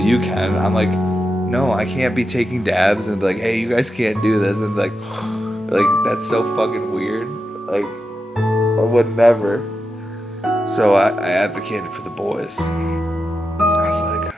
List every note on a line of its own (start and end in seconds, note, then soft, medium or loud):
0.00 0.34 F#2 soft
0.00 0.38 A3 soft
0.00 0.41 C#4 soft
0.00 0.45 G#4 soft
0.00 2.97 G#5 medium
0.35 4.12 F#2 soft
0.35 4.29 A3 soft
0.42 4.32 C#4 soft
0.42 4.17 G#4 soft
0.49 2.97 F#5 medium
2.97 4.19 B4 soft
2.97 4.91 B5 medium
4.15 8.05 A2 soft
4.15 6.30 C#5 soft
4.15 6.28 C#6 medium
5.22 9.12 A3 soft
5.77 9.68 D5 medium
5.77 6.67 D6 medium
6.29 10.19 C#4 soft
6.29 10.20 F#4 soft
6.29 10.21 C#5 medium
6.29 10.20 C#6 medium
7.83 11.74 B4 medium
7.83 8.73 B5 medium
8.35 12.25 A2 medium
8.35 12.27 A4 medium
8.35 12.26 A5 medium
9.41 13.31 B3 soft
10.44 14.30 C#4 soft
10.44 14.30 E4 soft
10.44 14.30 F#4 medium
10.44 14.30 F#5 medium
11.55 14.30 C#5 medium
11.55 14.30 C#6 medium
12.58 14.30 E2 medium
12.58 14.30 B4 medium
12.58 14.30 B5 medium
13.59 14.30 G#3 soft
13.59 14.30 D#5 medium
13.59 14.30 D#6 loud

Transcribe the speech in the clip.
you can. I'm like, no, I can't be taking dabs and be like, hey, you guys can't do this, and like, like that's so fucking weird. Like, I would never. So I, I advocated for the boys. I was like,